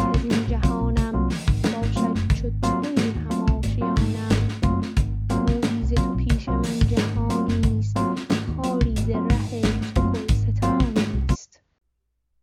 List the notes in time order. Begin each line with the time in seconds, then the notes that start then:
Already playing: F#3 A#3 C4 F4
0.14 C4 F4, kick, snare
0.29 G#2 D#3, snare, closed hi-hat, high conga
0.47 C2
0.63 F#3 A#3 C4 F4, kick, closed hi-hat
0.80 B1 C4 F4
0.97 kick, closed hi-hat, muted conga
1.13 C2 F#3 A#3 C4 F4
1.30 snare, open hi-hat, muted conga, low conga
1.48 G#1 G#2 D#3, kick
1.63 C4 F4, snare, closed hi-hat, high conga
1.81 G#1 G#2 D#3, snare
1.95 F#3 A#3 C4 F4, closed hi-hat, high conga
2.15 F#1, snare
2.29 G#1 G#2 D#3, kick, closed hi-hat
2.63 F#3 A#3 C4 F4, closed hi-hat, muted conga
2.81 C4 F4, snare
2.96 G#2 D#3, snare, closed hi-hat, high conga
3.15 D#2
3.29 F#3 A#3 C4 F4, closed hi-hat
3.47 C2 C4 F4, kick
3.63 G#1, closed hi-hat, muted conga
3.81 F#3 A#3 C4 F4
3.96 G#2, kick, snare, open hi-hat, muted conga
4.14 G#2 D#3
4.30 G#1 G#2 D#3, snare, closed hi-hat, high conga
4.48 snare
4.62 F#1 F#3 A#3 C4 F4, kick, closed hi-hat, high conga
4.82 C4 F4, snare
4.96 G#1 G#2 D#3, kick, closed hi-hat
5.30 F#3 A#3 C4 F4, closed hi-hat, muted conga
5.48 C4 F4, kick, snare
5.63 G#2 D#3, snare, closed hi-hat, high conga
5.82 C2
5.96 F#3 A#3 C4 F4, kick, closed hi-hat
6.14 B1 C4 F4
6.29 muted fingered electric bass stroke, kick, closed hi-hat, muted conga
6.47 C2 F#3 A#3 C4 F4
6.63 snare, open hi-hat, muted conga, low conga
6.81 G#1 G#2 D#3, kick
6.97 G#2 D#3, snare, closed hi-hat, high conga
7.15 G#1
7.29 F#3 A#3 C4 F4, closed hi-hat, high conga
7.48 F#1 C4 F4, snare
7.63 G#1 G#2 D#3, kick, closed hi-hat
7.96 F#3 A#3 C4 F4, closed hi-hat, muted conga
8.14 C4 F4, snare
8.30 G#2 D#3, snare, closed hi-hat, high conga
8.48 D#2
8.63 F#3 A#3 C4 F4, closed hi-hat
8.81 C2 C4 F4, kick
8.96 G#1, closed hi-hat, muted conga
9.14 F#3 A#3 C4 F4
9.30 G#2, kick, snare, open hi-hat, muted conga
9.47 G#2 D#3
9.63 G#1 G#2 D#3, snare, closed hi-hat, high conga
9.81 snare
9.96 F#1 F#3 A#3 C4 F4, kick, closed hi-hat, high conga
10.14 C4 F4, snare
10.28 G#1 G#2 D#3, kick, closed hi-hat
10.62 F#3 A#3 C4 F4, closed hi-hat, muted conga
10.80 C4 F4, kick, snare
10.96 G#2 D#3, snare, closed hi-hat, high conga
11.13 C2
11.29 F#3 A#3 C4 F4, kick, closed hi-hat